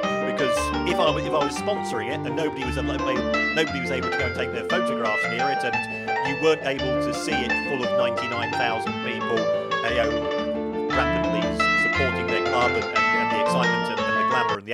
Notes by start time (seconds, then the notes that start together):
Already playing: D#4 A#4 C5
0.03 C2 G3 D#5
0.21 D#4 A#4 C5
0.38 C2 D#4 A#4 C5 D5
0.55 D2 D3 C5
0.72 A#3 D4 G4 A#4
0.89 A#3 D4 G4 D5
1.00 D5
1.06 D2 D3 C5
1.23 C4 D4 F#4
1.40 D2 C4 D4 F#4 A4
1.56 G1 G3 G4
1.74 F4 G4 A#4
1.91 F4 G4 A#4
2.10 G1 D3
2.28 F4 G4 A#4
2.45 G1 F4 G4 A#4
2.62 D2 D3 A4
2.82 D4 E4 F4
2.98 D4 E4 F4 C5
3.16 D2 A3 D5
3.32 D4 E4 F4 E5
3.50 D4 E4 F4
3.67 F2 F3 F5
3.84 C4 F4 A4
4.00 C4 F4 A4 E5
4.12 G5
4.18 F2 C3 F5
4.35 C4 F4 A4
4.53 C4 F4 A4
4.70 A#1 A#3 D5
4.88 A4 A#4 D5
5.04 A4 A#4 D5 E5
5.21 A#1 F3 F5
5.38 A4 A#4 D5 G5
5.55 A4 A#4 D5
5.72 A1 A3 A5
5.90 A4 C#5 E5
6.06 A4 C#5 E5 G5
6.16 A#5
6.25 A1 E3 A5
6.42 A4 C#5 E5
6.61 A4 C#5 E5
6.76 D2 D3 D5
6.94 D4 F4 C5
7.12 D4 F4 C5 F5
7.30 D2 A3 G5
7.47 D4 F4 C5 A5
7.64 D4 F4 C5
7.82 G1 G3 D5
7.99 F4 G4 A#4
8.16 F4 G4 A#4 E5
8.32 G1 D3 F5
8.42 A5
8.51 F4 G4 A#4 G5
8.68 F4 G4 A#4
8.86 A1 A3 A4
9.02 G4 A4 C#5
9.19 G4 A4 C#5
9.35 A1 E3 D5
9.53 G4 A4 C#5
9.70 G4 A4 C#5
9.87 D2 D3 D5
9.95 D5
10.03 D4 F4 A4 D5
10.10 D5
10.16 D5
10.20 D4 F4 A4
10.25 D5
10.31 D5
10.38 D2 A3 D5
10.54 D4 F4 A4
10.72 D4 F4 A4
10.89 D2 D3 A4
10.93 E4
11.06 F3 D4 E4
11.23 F3 D4 E4 C5
11.42 D2 A3 D5
11.60 F3 D4 E4 E5
11.78 D4 E4 F4
11.93 F2 F3 F4 F5
12.12 C4 F4 A4
12.28 C4 F4 A4 E5
12.45 F2 C3 F5
12.53 F5
12.61 C4 F4 A4 F5
12.68 F5
12.75 F5
12.79 C4 F4 A4 F5
12.96 A#1 A#3 A4 E5
13.13 A#3 A4 D5
13.30 A#3 A4 D5
13.46 A#1 F3 C5
13.63 A#3 F4 A#4 D5
13.81 A4 A#4 D5
13.97 A1 A3 A4 C#5
14.14 A4 C#5 E5
14.31 A4 A#4 C#5 E5
14.49 A1 E3 A4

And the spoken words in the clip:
Because if I if I was sponsoring it and nobody was able, nobody was able to go and take their photographs near it, and you weren't able to see it full of ninety nine thousand people, uh, you know, rampantly supporting their club and, and, and the excitement and, and the glamour and the